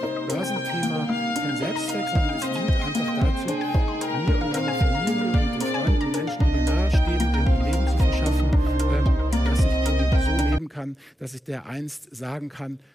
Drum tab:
HH |-x-x-x-x|-x-x-x-x|-x-x-x-x|-x-x-x-x|
BD |--------|o-o-o-o-|o-o-o-o-|o-o-o-o-|

HH |-x-x-x-x|
BD |o-o-o-o-|